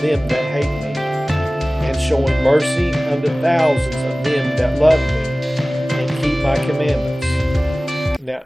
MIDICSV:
0, 0, Header, 1, 7, 480
1, 0, Start_track
1, 0, Tempo, 659341
1, 1655, Time_signature, 4, 2, 24, 8
1, 5945, End_track
2, 0, Start_track
2, 0, Title_t, "Clean electric guitar"
2, 0, Program_c, 0, 27
2, 0, Note_on_c, 0, 74, 104
2, 216, Note_off_c, 0, 74, 0
2, 219, Note_on_c, 0, 72, 104
2, 705, Note_on_c, 0, 67, 86
2, 712, Note_off_c, 0, 72, 0
2, 940, Note_off_c, 0, 67, 0
2, 943, Note_on_c, 0, 69, 83
2, 1390, Note_off_c, 0, 69, 0
2, 1658, Note_on_c, 0, 72, 109
2, 1903, Note_off_c, 0, 72, 0
2, 1906, Note_on_c, 0, 74, 113
2, 2615, Note_off_c, 0, 74, 0
2, 2618, Note_on_c, 0, 72, 99
2, 3095, Note_off_c, 0, 72, 0
2, 3098, Note_on_c, 0, 74, 110
2, 3568, Note_off_c, 0, 74, 0
2, 3571, Note_on_c, 0, 72, 112
2, 4284, Note_off_c, 0, 72, 0
2, 4292, Note_on_c, 0, 72, 85
2, 4358, Note_off_c, 0, 72, 0
2, 4540, Note_on_c, 0, 74, 108
2, 5255, Note_off_c, 0, 74, 0
2, 5258, Note_on_c, 0, 72, 92
2, 5736, Note_off_c, 0, 72, 0
2, 5739, Note_on_c, 0, 74, 98
2, 5945, Note_off_c, 0, 74, 0
2, 5945, End_track
3, 0, Start_track
3, 0, Title_t, "Synth texture"
3, 0, Program_c, 1, 99
3, 5499, Note_on_c, 1, 60, 80
3, 5499, Note_on_c, 1, 81, 86
3, 5945, Note_off_c, 1, 60, 0
3, 5945, Note_off_c, 1, 81, 0
3, 5945, End_track
4, 0, Start_track
4, 0, Title_t, "Analog synth pad"
4, 0, Program_c, 2, 89
4, 0, Note_on_c, 2, 60, 82
4, 0, Note_on_c, 2, 65, 71
4, 0, Note_on_c, 2, 76, 85
4, 1623, Note_off_c, 2, 65, 0
4, 1633, Note_off_c, 2, 76, 0
4, 1647, Note_on_c, 2, 74, 94
4, 1651, Note_on_c, 2, 64, 79
4, 5462, Note_off_c, 2, 74, 0
4, 5464, Note_off_c, 2, 64, 0
4, 5493, Note_on_c, 2, 74, 86
4, 5494, Note_on_c, 2, 65, 72
4, 5945, Note_off_c, 2, 60, 0
4, 5945, Note_off_c, 2, 65, 0
4, 5945, Note_off_c, 2, 74, 0
4, 5945, End_track
5, 0, Start_track
5, 0, Title_t, "Tine electric piano"
5, 0, Program_c, 3, 4
5, 0, Control_c, 3, 64, 127
5, 0, Note_on_c, 3, 50, 90
5, 0, Note_on_c, 3, 60, 76
5, 0, Note_on_c, 3, 65, 80
5, 0, Note_on_c, 3, 74, 98
5, 0, Note_on_c, 3, 76, 86
5, 424, Note_off_c, 3, 50, 0
5, 427, Note_off_c, 3, 60, 0
5, 431, Note_off_c, 3, 65, 0
5, 436, Note_off_c, 3, 74, 0
5, 451, Note_on_c, 3, 50, 78
5, 453, Note_on_c, 3, 60, 71
5, 459, Note_on_c, 3, 65, 72
5, 466, Note_on_c, 3, 72, 86
5, 907, Note_off_c, 3, 50, 0
5, 908, Note_off_c, 3, 60, 0
5, 911, Note_off_c, 3, 65, 0
5, 914, Note_off_c, 3, 72, 0
5, 926, Note_on_c, 3, 50, 71
5, 937, Note_on_c, 3, 60, 70
5, 946, Note_on_c, 3, 65, 68
5, 953, Note_off_c, 3, 76, 0
5, 953, Note_on_c, 3, 76, 85
5, 1625, Note_off_c, 3, 50, 0
5, 1630, Note_off_c, 3, 60, 0
5, 1634, Note_off_c, 3, 65, 0
5, 1638, Note_off_c, 3, 76, 0
5, 1644, Note_on_c, 3, 48, 81
5, 1652, Note_on_c, 3, 60, 80
5, 1664, Note_on_c, 3, 64, 75
5, 1665, Control_c, 3, 64, 0
5, 1670, Note_on_c, 3, 74, 94
5, 1783, Control_c, 3, 64, 127
5, 2344, Note_off_c, 3, 48, 0
5, 2347, Note_off_c, 3, 60, 0
5, 2353, Note_off_c, 3, 64, 0
5, 2357, Note_off_c, 3, 74, 0
5, 2375, Note_on_c, 3, 48, 77
5, 2379, Note_on_c, 3, 60, 70
5, 2385, Note_on_c, 3, 64, 69
5, 2386, Note_on_c, 3, 72, 94
5, 2829, Note_off_c, 3, 48, 0
5, 2831, Note_off_c, 3, 60, 0
5, 2834, Note_off_c, 3, 64, 0
5, 2835, Note_off_c, 3, 72, 0
5, 2845, Note_on_c, 3, 48, 81
5, 2856, Note_on_c, 3, 60, 69
5, 2861, Note_on_c, 3, 64, 71
5, 2871, Note_on_c, 3, 76, 86
5, 3544, Note_off_c, 3, 48, 0
5, 3550, Note_off_c, 3, 60, 0
5, 3552, Note_off_c, 3, 64, 0
5, 3557, Note_off_c, 3, 76, 0
5, 3563, Note_on_c, 3, 48, 88
5, 3571, Note_on_c, 3, 60, 79
5, 3580, Note_on_c, 3, 64, 80
5, 3589, Note_on_c, 3, 74, 97
5, 4263, Note_off_c, 3, 48, 0
5, 4267, Note_off_c, 3, 60, 0
5, 4272, Note_off_c, 3, 64, 0
5, 4276, Note_off_c, 3, 74, 0
5, 4293, Note_on_c, 3, 48, 79
5, 4296, Note_on_c, 3, 60, 74
5, 4303, Note_on_c, 3, 64, 70
5, 4306, Note_on_c, 3, 72, 87
5, 4748, Note_off_c, 3, 48, 0
5, 4750, Note_off_c, 3, 60, 0
5, 4753, Note_off_c, 3, 64, 0
5, 4755, Note_off_c, 3, 72, 0
5, 4766, Note_on_c, 3, 48, 103
5, 4776, Note_on_c, 3, 60, 96
5, 4784, Note_on_c, 3, 64, 92
5, 4793, Note_on_c, 3, 74, 106
5, 5465, Note_off_c, 3, 48, 0
5, 5470, Note_off_c, 3, 60, 0
5, 5473, Note_off_c, 3, 64, 0
5, 5478, Note_off_c, 3, 74, 0
5, 5487, Note_on_c, 3, 50, 85
5, 5495, Note_on_c, 3, 60, 81
5, 5505, Control_c, 3, 64, 0
5, 5505, Note_on_c, 3, 65, 74
5, 5512, Note_on_c, 3, 74, 99
5, 5618, Control_c, 3, 64, 127
5, 5945, Note_off_c, 3, 50, 0
5, 5945, Note_off_c, 3, 60, 0
5, 5945, Note_off_c, 3, 65, 0
5, 5945, Note_off_c, 3, 74, 0
5, 5945, End_track
6, 0, Start_track
6, 0, Title_t, "Sub bass"
6, 0, Program_c, 4, 38
6, 932, Note_on_c, 4, 41, 89
6, 1049, Note_off_c, 4, 41, 0
6, 1173, Note_on_c, 4, 36, 98
6, 1388, Note_off_c, 4, 36, 0
6, 1418, Note_on_c, 4, 38, 104
6, 1630, Note_off_c, 4, 38, 0
6, 1652, Note_on_c, 4, 36, 101
6, 1769, Note_off_c, 4, 36, 0
6, 3333, Note_on_c, 4, 34, 81
6, 3548, Note_off_c, 4, 34, 0
6, 3577, Note_on_c, 4, 36, 101
6, 3692, Note_off_c, 4, 36, 0
6, 4533, Note_on_c, 4, 31, 85
6, 4650, Note_off_c, 4, 31, 0
6, 4668, Note_on_c, 4, 34, 96
6, 4763, Note_off_c, 4, 34, 0
6, 5259, Note_on_c, 4, 40, 102
6, 5471, Note_off_c, 4, 40, 0
6, 5494, Note_on_c, 4, 38, 99
6, 5610, Note_off_c, 4, 38, 0
6, 5945, End_track
7, 0, Start_track
7, 0, Title_t, "Drums"
7, 104, Note_on_c, 9, 36, 96
7, 107, Note_on_c, 9, 82, 39
7, 177, Note_off_c, 9, 36, 0
7, 180, Note_off_c, 9, 82, 0
7, 213, Note_on_c, 9, 51, 77
7, 223, Note_on_c, 9, 82, 50
7, 226, Note_on_c, 9, 38, 111
7, 286, Note_off_c, 9, 51, 0
7, 296, Note_off_c, 9, 82, 0
7, 298, Note_off_c, 9, 38, 0
7, 347, Note_on_c, 9, 82, 26
7, 419, Note_off_c, 9, 82, 0
7, 450, Note_on_c, 9, 51, 72
7, 451, Note_on_c, 9, 36, 94
7, 458, Note_on_c, 9, 82, 89
7, 523, Note_off_c, 9, 51, 0
7, 524, Note_off_c, 9, 36, 0
7, 531, Note_off_c, 9, 82, 0
7, 589, Note_on_c, 9, 82, 36
7, 662, Note_off_c, 9, 82, 0
7, 689, Note_on_c, 9, 51, 81
7, 693, Note_on_c, 9, 82, 50
7, 762, Note_off_c, 9, 51, 0
7, 766, Note_off_c, 9, 82, 0
7, 823, Note_on_c, 9, 81, 60
7, 826, Note_on_c, 9, 82, 26
7, 896, Note_off_c, 9, 81, 0
7, 899, Note_off_c, 9, 82, 0
7, 931, Note_on_c, 9, 51, 69
7, 936, Note_on_c, 9, 82, 84
7, 943, Note_on_c, 9, 38, 124
7, 1004, Note_off_c, 9, 51, 0
7, 1008, Note_off_c, 9, 82, 0
7, 1016, Note_off_c, 9, 38, 0
7, 1061, Note_on_c, 9, 82, 37
7, 1133, Note_off_c, 9, 82, 0
7, 1170, Note_on_c, 9, 82, 53
7, 1173, Note_on_c, 9, 51, 91
7, 1243, Note_off_c, 9, 82, 0
7, 1246, Note_off_c, 9, 51, 0
7, 1315, Note_on_c, 9, 82, 26
7, 1316, Note_on_c, 9, 38, 42
7, 1388, Note_off_c, 9, 82, 0
7, 1389, Note_off_c, 9, 38, 0
7, 1410, Note_on_c, 9, 82, 82
7, 1411, Note_on_c, 9, 51, 72
7, 1482, Note_off_c, 9, 82, 0
7, 1484, Note_off_c, 9, 51, 0
7, 1543, Note_on_c, 9, 82, 42
7, 1615, Note_off_c, 9, 82, 0
7, 1652, Note_on_c, 9, 36, 111
7, 1652, Note_on_c, 9, 51, 90
7, 1656, Note_on_c, 9, 82, 51
7, 1725, Note_off_c, 9, 36, 0
7, 1725, Note_off_c, 9, 51, 0
7, 1728, Note_off_c, 9, 82, 0
7, 1780, Note_on_c, 9, 82, 24
7, 1852, Note_off_c, 9, 82, 0
7, 1891, Note_on_c, 9, 46, 83
7, 1894, Note_on_c, 9, 82, 84
7, 1964, Note_off_c, 9, 46, 0
7, 1967, Note_off_c, 9, 82, 0
7, 2025, Note_on_c, 9, 36, 99
7, 2026, Note_on_c, 9, 82, 38
7, 2097, Note_off_c, 9, 36, 0
7, 2099, Note_off_c, 9, 82, 0
7, 2132, Note_on_c, 9, 51, 81
7, 2132, Note_on_c, 9, 82, 45
7, 2144, Note_on_c, 9, 38, 109
7, 2204, Note_off_c, 9, 82, 0
7, 2205, Note_off_c, 9, 51, 0
7, 2217, Note_off_c, 9, 38, 0
7, 2266, Note_on_c, 9, 82, 27
7, 2338, Note_off_c, 9, 82, 0
7, 2372, Note_on_c, 9, 51, 80
7, 2372, Note_on_c, 9, 82, 89
7, 2384, Note_on_c, 9, 38, 108
7, 2445, Note_off_c, 9, 51, 0
7, 2445, Note_off_c, 9, 82, 0
7, 2457, Note_off_c, 9, 38, 0
7, 2508, Note_on_c, 9, 82, 40
7, 2581, Note_off_c, 9, 82, 0
7, 2613, Note_on_c, 9, 51, 64
7, 2617, Note_on_c, 9, 82, 48
7, 2686, Note_off_c, 9, 51, 0
7, 2690, Note_off_c, 9, 82, 0
7, 2745, Note_on_c, 9, 36, 86
7, 2748, Note_on_c, 9, 82, 25
7, 2818, Note_off_c, 9, 36, 0
7, 2821, Note_off_c, 9, 82, 0
7, 2853, Note_on_c, 9, 51, 80
7, 2856, Note_on_c, 9, 82, 84
7, 2926, Note_off_c, 9, 51, 0
7, 2929, Note_off_c, 9, 82, 0
7, 2987, Note_on_c, 9, 82, 34
7, 3059, Note_off_c, 9, 82, 0
7, 3090, Note_on_c, 9, 51, 81
7, 3093, Note_on_c, 9, 82, 51
7, 3102, Note_on_c, 9, 38, 112
7, 3163, Note_off_c, 9, 51, 0
7, 3166, Note_off_c, 9, 82, 0
7, 3175, Note_off_c, 9, 38, 0
7, 3231, Note_on_c, 9, 82, 26
7, 3237, Note_on_c, 9, 38, 49
7, 3304, Note_off_c, 9, 82, 0
7, 3310, Note_off_c, 9, 38, 0
7, 3328, Note_on_c, 9, 82, 81
7, 3332, Note_on_c, 9, 36, 103
7, 3332, Note_on_c, 9, 51, 78
7, 3401, Note_off_c, 9, 82, 0
7, 3405, Note_off_c, 9, 36, 0
7, 3405, Note_off_c, 9, 51, 0
7, 3463, Note_on_c, 9, 82, 41
7, 3536, Note_off_c, 9, 82, 0
7, 3572, Note_on_c, 9, 46, 73
7, 3573, Note_on_c, 9, 82, 57
7, 3645, Note_off_c, 9, 46, 0
7, 3646, Note_off_c, 9, 82, 0
7, 3704, Note_on_c, 9, 36, 90
7, 3704, Note_on_c, 9, 51, 78
7, 3706, Note_on_c, 9, 82, 25
7, 3776, Note_off_c, 9, 36, 0
7, 3776, Note_off_c, 9, 51, 0
7, 3778, Note_off_c, 9, 82, 0
7, 3817, Note_on_c, 9, 82, 89
7, 3889, Note_off_c, 9, 82, 0
7, 3947, Note_on_c, 9, 46, 74
7, 3949, Note_on_c, 9, 82, 40
7, 4020, Note_off_c, 9, 46, 0
7, 4022, Note_off_c, 9, 82, 0
7, 4047, Note_on_c, 9, 82, 51
7, 4054, Note_on_c, 9, 51, 80
7, 4066, Note_on_c, 9, 38, 116
7, 4120, Note_off_c, 9, 82, 0
7, 4127, Note_off_c, 9, 51, 0
7, 4139, Note_off_c, 9, 38, 0
7, 4178, Note_on_c, 9, 82, 25
7, 4251, Note_off_c, 9, 82, 0
7, 4290, Note_on_c, 9, 82, 92
7, 4293, Note_on_c, 9, 51, 77
7, 4306, Note_on_c, 9, 38, 102
7, 4362, Note_off_c, 9, 82, 0
7, 4366, Note_off_c, 9, 51, 0
7, 4378, Note_off_c, 9, 38, 0
7, 4426, Note_on_c, 9, 82, 34
7, 4427, Note_on_c, 9, 51, 82
7, 4439, Note_on_c, 9, 38, 110
7, 4499, Note_off_c, 9, 51, 0
7, 4499, Note_off_c, 9, 82, 0
7, 4512, Note_off_c, 9, 38, 0
7, 4536, Note_on_c, 9, 51, 90
7, 4538, Note_on_c, 9, 82, 51
7, 4609, Note_off_c, 9, 51, 0
7, 4611, Note_off_c, 9, 82, 0
7, 4662, Note_on_c, 9, 81, 59
7, 4664, Note_on_c, 9, 82, 26
7, 4734, Note_off_c, 9, 81, 0
7, 4737, Note_off_c, 9, 82, 0
7, 4771, Note_on_c, 9, 82, 76
7, 4773, Note_on_c, 9, 51, 72
7, 4786, Note_on_c, 9, 38, 113
7, 4844, Note_off_c, 9, 82, 0
7, 4846, Note_off_c, 9, 51, 0
7, 4858, Note_off_c, 9, 38, 0
7, 4905, Note_on_c, 9, 82, 37
7, 4978, Note_off_c, 9, 82, 0
7, 5013, Note_on_c, 9, 36, 96
7, 5014, Note_on_c, 9, 51, 81
7, 5017, Note_on_c, 9, 82, 48
7, 5086, Note_off_c, 9, 36, 0
7, 5087, Note_off_c, 9, 51, 0
7, 5090, Note_off_c, 9, 82, 0
7, 5149, Note_on_c, 9, 82, 24
7, 5222, Note_off_c, 9, 82, 0
7, 5255, Note_on_c, 9, 82, 83
7, 5256, Note_on_c, 9, 46, 74
7, 5328, Note_off_c, 9, 82, 0
7, 5329, Note_off_c, 9, 46, 0
7, 5384, Note_on_c, 9, 82, 41
7, 5386, Note_on_c, 9, 36, 92
7, 5388, Note_on_c, 9, 51, 78
7, 5457, Note_off_c, 9, 82, 0
7, 5458, Note_off_c, 9, 36, 0
7, 5461, Note_off_c, 9, 51, 0
7, 5493, Note_on_c, 9, 36, 100
7, 5493, Note_on_c, 9, 82, 49
7, 5495, Note_on_c, 9, 51, 86
7, 5565, Note_off_c, 9, 82, 0
7, 5566, Note_off_c, 9, 36, 0
7, 5568, Note_off_c, 9, 51, 0
7, 5630, Note_on_c, 9, 82, 22
7, 5703, Note_off_c, 9, 82, 0
7, 5737, Note_on_c, 9, 46, 78
7, 5737, Note_on_c, 9, 82, 98
7, 5810, Note_off_c, 9, 46, 0
7, 5810, Note_off_c, 9, 82, 0
7, 5863, Note_on_c, 9, 82, 43
7, 5865, Note_on_c, 9, 36, 98
7, 5936, Note_off_c, 9, 82, 0
7, 5938, Note_off_c, 9, 36, 0
7, 5945, End_track
0, 0, End_of_file